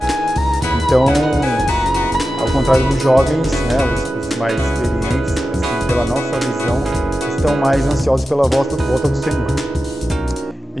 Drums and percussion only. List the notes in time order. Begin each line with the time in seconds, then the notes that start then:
0.01 closed hi-hat, shaker
0.09 snare, clap, closed hi-hat, tambourine, shaker
0.28 closed hi-hat, shaker
0.36 kick, open hi-hat, tambourine
0.54 closed hi-hat, shaker
0.62 kick, closed hi-hat, tambourine, shaker
0.80 closed hi-hat, shaker
0.89 kick, closed hi-hat, tambourine
1.06 kick, closed hi-hat, shaker
1.15 snare, clap, closed hi-hat, tambourine, shaker
1.33 kick, closed hi-hat, shaker
1.42 open hi-hat
1.59 closed hi-hat, shaker
1.68 kick, closed hi-hat, tambourine, shaker
1.86 closed hi-hat, shaker
1.94 closed hi-hat, tambourine
2.12 closed hi-hat, shaker
2.20 snare, clap, closed hi-hat, tambourine, shaker
2.39 closed hi-hat, shaker
2.47 kick, snare, open hi-hat, tambourine
2.65 closed hi-hat, shaker
2.73 kick, closed hi-hat, tambourine, shaker
2.91 snare, closed hi-hat, shaker
3.00 closed hi-hat, tambourine
3.17 kick, closed hi-hat, shaker
3.27 snare, closed hi-hat, shaker
3.44 snare, closed hi-hat, shaker
3.52 snare, open hi-hat
3.70 snare, closed hi-hat, shaker
3.79 kick, closed hi-hat, shaker
3.97 closed hi-hat, shaker
4.05 closed hi-hat, shaker
4.23 closed hi-hat, shaker
4.31 snare, clap, closed hi-hat, shaker
4.49 closed hi-hat, shaker
4.58 kick, open hi-hat
4.75 closed hi-hat, shaker
4.84 kick, closed hi-hat, shaker
5.02 closed hi-hat, shaker
5.10 kick, closed hi-hat, shaker
5.28 kick, closed hi-hat, shaker
5.37 snare, clap, closed hi-hat, shaker
5.54 kick, closed hi-hat, shaker
5.63 open hi-hat
5.81 closed hi-hat, shaker
5.89 kick, closed hi-hat, shaker
6.07 closed hi-hat, shaker
6.16 closed hi-hat, shaker
6.33 closed hi-hat, shaker
6.42 snare, clap, closed hi-hat, shaker
6.60 closed hi-hat, shaker
6.68 kick, open hi-hat
6.86 closed hi-hat, shaker
6.94 kick, closed hi-hat, shaker
7.12 closed hi-hat, shaker
7.21 closed hi-hat, shaker
7.38 kick, closed hi-hat, shaker
7.47 closed hi-hat, high tom, shaker
7.65 closed hi-hat, shaker
7.73 mid tom, open hi-hat
7.91 closed hi-hat, floor tom, shaker
7.99 kick, closed hi-hat, shaker
8.18 closed hi-hat, shaker
8.26 closed hi-hat, shaker
8.44 closed hi-hat, shaker
8.52 snare, clap, closed hi-hat, shaker
8.70 closed hi-hat, shaker
8.79 kick, open hi-hat
8.96 closed hi-hat, shaker
9.05 kick, closed hi-hat, shaker
9.22 closed hi-hat, shaker
9.31 kick, closed hi-hat, shaker
9.49 kick, closed hi-hat, shaker
9.57 snare, clap, closed hi-hat, shaker
9.75 kick, closed hi-hat, shaker
9.84 open hi-hat
10.01 closed hi-hat, shaker
10.10 kick, closed hi-hat, shaker
10.28 closed hi-hat, shaker
10.36 closed hi-hat, shaker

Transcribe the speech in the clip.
Então, ao contrário dos jovens, né, os, os mais experientes, assim, pela nossa visão, estão mais ansiosos pela volta, volta do Senhor. A